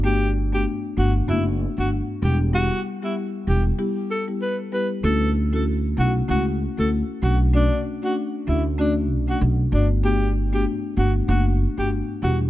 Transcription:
X:1
M:4/4
L:1/16
Q:"Swing 16ths" 1/4=96
K:Glyd
V:1 name="Alto saxophone"
G2 z G z2 F z E z2 F z2 G z | F2 z E z2 G z3 A z B z B z | A2 z A z2 F z F z2 A z2 F z | D2 z F z2 E z D z2 F z2 D z |
G2 z G z2 F z F z2 G z2 F z |]
V:2 name="Marimba"
[A,B,DF] z2 [A,B,DF]3 [A,B,DF]2 [A,B,DF]3 [A,B,DF]3 [G,B,EG]2 | [G,B,EG] z2 [G,B,EG]3 [G,B,EG]2 [G,B,EG]3 [G,B,EG]3 [G,B,EG]2 | [A,CEF] z2 [A,CEF]3 [A,CEF]2 [A,CEF]3 [A,CEF] z2 [A,CDF] z | [A,CDF] z2 [A,CDF]3 [A,CDF]2 [A,CDF]3 [A,CDF]3 [A,B,DF]2 |
[A,B,DF] z2 [A,B,DF]3 [A,B,DF]2 [A,B,DF]3 [A,B,DF]3 [G,B,EG]2 |]
V:3 name="Upright bass" clef=bass
G,,,6 G,,,2 F,,,3 G,,,2 z E,,,2- | E,,,2 z4 E,,,2 z8 | D,,6 B,,,2 C,,3 D,,2 z B,,,2- | B,,,2 z4 D,,4 B,,,2 B,,,2 G,,,2- |
G,,,6 G,,,2 F,,,3 G,,,2 z E,,,2 |]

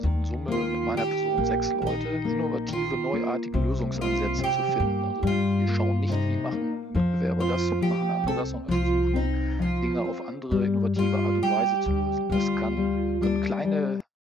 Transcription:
X:1
M:4/4
L:1/16
Q:1/4=68
K:Fmix
V:1 name="Twelve-string acoustic guitar"
z2 F2 G4 E4 F3 z | z2 F2 G4 F4 E3 z | z2 F2 G2 A2 F2 E2 F3 z | z2 F2 G4 F4 D3 z |]
V:2 name="Nylon-string guitar" clef=bass
E,2 B,2 E,2 B,2 E,2 B,2 E,2 B,2 | C,2 B,2 C,2 B,2 G,2 B,2 C,2 B,2 | F,2 C2 F,2 C2 F,2 C2 F,2 C2 | G,2 G,2 G,2 G,2 G,2 G,2 G,2 G,2 |]
V:3 name="Upright bass" clef=bass
E,,6 B,,,2 B,,,8 | C,,6 G,,2 G,,8 | F,,6 C,,2 C,,8 | G,,6 D,,2 D,,8 |]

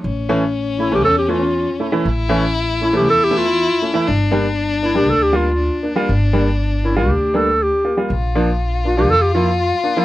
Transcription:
X:1
M:4/4
L:1/16
Q:1/4=119
K:Aphr
V:1 name="Clarinet"
z6 E G A G F4 z2 | z6 E G A G F4 z2 | z6 E G A G F4 z2 | z6 E G3 A2 G3 z |
z6 F G A G F4 z2 |]
V:2 name="Violin"
^C16 | E8 E8 | D12 D4- | D12- D2 z2 |
F16 |]
V:3 name="Upright piano"
z2 [E,A,^C] z3 [A,E] [E,A,C] z2 [E,A,C] z3 [A,E] [E,A,E] | z2 [E,A,^C] z3 [A,C] [E,A,C] z2 [E,A,E] z3 [A,C] [E,A,E] | z2 [G,B,D] z3 [B,D] [G,B,D] z2 [G,B,F] z3 [B,D] [G,B,F] | z2 [G,B,D] z3 [B,^C] [G,B,F] z2 [G,B,D] z3 [B,F] [G,B,F] |
z2 [F,B,D] z3 [B,D] [F,B,D] z2 [F,B,E] z3 [B,D] [F,B,E] |]
V:4 name="Upright bass" clef=bass
A,,,8 E,,8 | A,,,8 E,,8 | G,,,8 D,,8 | G,,,8 D,,8 |
B,,,8 F,,8 |]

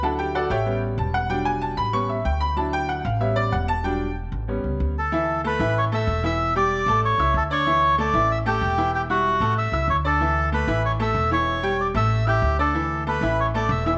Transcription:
X:1
M:4/4
L:1/8
Q:1/4=189
K:Amix
V:1 name="Melodica"
z8 | z8 | z8 | z6 z [Aa]- |
[Aa]2 [Bb]2 [cc'] [ee']2 [ee']- | [ee'] [dd']3 [cc']2 [Aa] [cc']- | [cc']2 [dd']2 [ee'] [Gg]3 | [Gg] [Ff]3 [ee']2 [cc'] [Aa]- |
[Aa]2 [Bb]2 [cc'] [ee']2 [cc']- | [cc']2 [dd'] [ee']2 [Gg]2 [Aa]- | [Aa]2 [Bb]2 [cc'] [dd'] [ee'] [ee'] |]
V:2 name="Upright piano"
[Aefa] [Gg] [FAdf] [Gceg]2 z a f | g ^g a b c' e =g b | a g f =f e d ^f a | g2 z6 |
[E,Ee]2 [A,Aa] [E,Ee]2 [A,Aa]2 [E,Ee]- | [E,Ee] [G,Gg]2 [A,Aa]2 [Eee']2 [Ddd'] | [E,Ee]2 [A,Aa] [E,Ee]2 [A,Aa]2 [E,Ee]- | [E,Ee] [G,Ee]2 [A,Aa]2 [Eee']2 [Ddd'] |
[E,Ee]2 [A,Aa] [E,Ee]2 [A,Aa]2 [E,Ee]- | [E,Ee] [G,Gg]2 [A,Aa]2 [Eee']2 [Ddd'] | [E,Ee]2 [A,Aa] [E,Ee]2 [A,Aa]2 [E,Ee] |]
V:3 name="Upright piano"
[F,DE]3 z [G,B,C]4 | [F,G,D]4 [G,B,C] z3 | [F,DE]3 z [G,B,C]3 z | [F,G,D] z3 [G,B,C]3 z |
z8 | z8 | z8 | z8 |
z8 | z8 | z8 |]
V:4 name="Upright bass" clef=bass
D,,3 A,,,3 E,,,2- | E,,,3 A,,,3 D,,2- | D,,3 A,,,3 E,,,2- | E,,,3 A,,,2 C,, D,,2- |
D,,3 A,,,3 E,,,2- | E,,,3 A,,,2 C,, D,,2- | D,,3 A,,,3 E,,,2- | E,,,3 A,,,2 C,, D,,2- |
D,,3 A,,,3 E,,,2- | E,,,3 A,,,3 D,,2- | D,,3 A,,,3 E,,,2 |]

